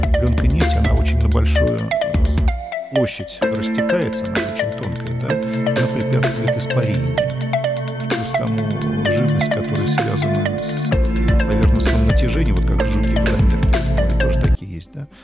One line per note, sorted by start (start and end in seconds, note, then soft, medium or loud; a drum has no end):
0.03 0.36 D2 loud
0.03 0.14 E5 medium
0.03 kick loud
0.14 0.58 D5 medium
0.14 closed hi-hat medium
0.27 closed hi-hat medium
0.38 0.83 D2 loud
0.38 kick medium
0.38 closed hi-hat medium
0.50 closed hi-hat medium
0.61 0.83 F5 medium
0.61 snare loud
0.61 closed hi-hat medium
0.74 closed hi-hat medium
0.84 1.64 D2 loud
0.84 1.51 E5 medium
0.84 kick loud
0.84 closed hi-hat medium
0.97 closed hi-hat medium
1.08 closed hi-hat medium
1.21 closed hi-hat medium
1.32 closed hi-hat medium
1.55 1.89 D5 loud
1.55 closed hi-hat medium
1.67 closed hi-hat medium
1.78 closed hi-hat medium
1.91 2.01 E5 medium
2.01 2.46 D5 medium
2.01 closed hi-hat medium
2.14 2.37 D2 loud
2.14 kick loud
2.14 closed hi-hat medium
2.25 closed hi-hat medium
2.25 open hi-hat medium
2.38 2.48 D2 loud
2.38 kick medium
2.38 closed hi-hat soft
2.48 2.70 F5 medium
2.72 2.94 E5 medium
2.96 3.18 D5 medium
3.41 5.28 B2 medium
3.41 7.14 C3 medium
3.41 5.26 A3 medium
3.41 5.26 E4 medium
3.41 7.14 A4 medium
3.41 5.26 A4 medium
3.41 3.76 C5 loud
3.41 5.27 C5 medium
3.41 closed hi-hat medium
3.55 closed hi-hat medium
3.66 closed hi-hat medium
3.78 3.89 D5 medium
3.89 4.34 C5 medium
3.89 closed hi-hat medium
4.02 closed hi-hat medium
4.13 closed hi-hat medium
4.25 closed hi-hat medium
4.36 4.58 E5 medium
4.36 snare loud
4.36 closed hi-hat medium
4.49 closed hi-hat medium
4.59 5.26 D5 medium
4.59 closed hi-hat medium
4.72 closed hi-hat medium
4.83 closed hi-hat medium
4.96 closed hi-hat medium
5.07 closed hi-hat medium
5.28 7.13 A3 medium
5.28 10.89 A3 medium
5.28 7.13 E4 medium
5.28 7.14 A4 medium
5.28 5.64 C5 loud
5.28 7.14 C5 medium
5.28 closed hi-hat medium
5.43 closed hi-hat medium
5.54 closed hi-hat medium
5.66 5.77 D5 medium
5.76 6.21 C5 medium
5.76 snare medium
5.76 closed hi-hat medium
5.89 closed hi-hat medium
6.00 closed hi-hat medium
6.13 closed hi-hat medium
6.23 6.46 E5 medium
6.23 snare loud
6.23 closed hi-hat medium
6.36 closed hi-hat medium
6.47 6.70 D5 medium
6.47 closed hi-hat medium
6.60 closed hi-hat medium
6.70 6.92 C5 medium
6.70 closed hi-hat medium
6.83 closed hi-hat medium
6.94 closed hi-hat medium
7.17 10.89 D3 medium
7.17 10.89 F4 medium
7.17 7.51 D5 loud
7.17 closed hi-hat medium
7.30 closed hi-hat medium
7.41 closed hi-hat medium
7.53 7.64 E5 medium
7.64 8.08 D5 medium
7.64 closed hi-hat medium
7.77 closed hi-hat medium
7.88 closed hi-hat medium
8.00 closed hi-hat medium
8.11 8.33 F5 medium
8.11 snare loud
8.11 closed hi-hat medium
8.24 closed hi-hat medium
8.34 9.01 E5 medium
8.34 closed hi-hat medium
8.47 closed hi-hat medium
8.58 closed hi-hat medium
8.71 closed hi-hat medium
8.82 closed hi-hat medium
9.05 9.39 D5 loud
9.05 closed hi-hat medium
9.17 closed hi-hat medium
9.28 closed hi-hat medium
9.41 9.51 E5 medium
9.51 9.96 D5 medium
9.51 closed hi-hat medium
9.64 closed hi-hat medium
9.75 closed hi-hat medium
9.75 open hi-hat medium
9.88 closed hi-hat soft
9.98 10.20 F5 medium
9.98 snare loud
9.98 closed hi-hat medium
10.11 closed hi-hat medium
10.22 10.44 E5 medium
10.22 closed hi-hat medium
10.35 closed hi-hat medium
10.45 10.68 D5 medium
10.45 closed hi-hat medium
10.58 closed hi-hat soft
10.69 closed hi-hat medium
10.77 closed hi-hat medium
10.85 closed hi-hat medium
10.91 11.27 A1 loud
10.91 14.55 B2 medium
10.91 14.55 C3 medium
10.91 12.76 A3 medium
10.91 12.76 E4 medium
10.91 12.78 A4 medium
10.91 12.76 A4 medium
10.91 11.26 C5 loud
10.91 12.77 C5 medium
10.91 kick loud
10.91 closed hi-hat medium
11.05 closed hi-hat medium
11.16 closed hi-hat medium
11.28 11.61 A1 loud
11.28 11.39 D5 medium
11.28 kick medium
11.39 11.84 C5 medium
11.39 closed hi-hat medium
11.52 closed hi-hat medium
11.63 12.08 C2 loud
11.63 kick medium
11.63 closed hi-hat medium
11.75 closed hi-hat medium
11.86 12.09 E5 medium
11.86 snare loud
11.86 closed hi-hat medium
11.99 closed hi-hat medium
12.09 13.35 A1 loud
12.09 12.76 D5 medium
12.09 kick loud
12.09 closed hi-hat medium
12.22 closed hi-hat medium
12.33 closed hi-hat medium
12.46 closed hi-hat medium
12.57 closed hi-hat medium
12.78 14.55 A3 medium
12.78 14.55 E4 medium
12.78 14.55 A4 medium
12.78 13.14 C5 loud
12.78 14.55 C5 medium
12.78 14.55 G#5 medium
12.78 closed hi-hat medium
12.93 closed hi-hat medium
13.04 closed hi-hat medium
13.16 13.26 D5 medium
13.26 13.71 C5 medium
13.26 snare medium
13.26 closed hi-hat medium
13.39 13.62 A1 loud
13.39 kick loud
13.39 closed hi-hat medium
13.50 closed hi-hat medium
13.63 14.41 A1 loud
13.63 kick medium
13.63 closed hi-hat medium
13.73 13.96 E5 medium
13.73 snare loud
13.73 closed hi-hat medium
13.86 closed hi-hat medium
13.97 14.20 D5 medium
13.97 closed hi-hat medium
14.10 closed hi-hat medium
14.20 14.42 C5 medium
14.20 closed hi-hat medium
14.33 closed hi-hat medium
14.44 14.55 A1 loud
14.44 kick medium
14.44 closed hi-hat medium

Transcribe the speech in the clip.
пленка нефти, она очень на большую э, площадь растекается, она же очень тонкая, да, она препятствует испарению. Плюс к тому, живность, которая связана с э, поверхностным натяжением, вот как жуки-водомерки в море тоже такие есть, да,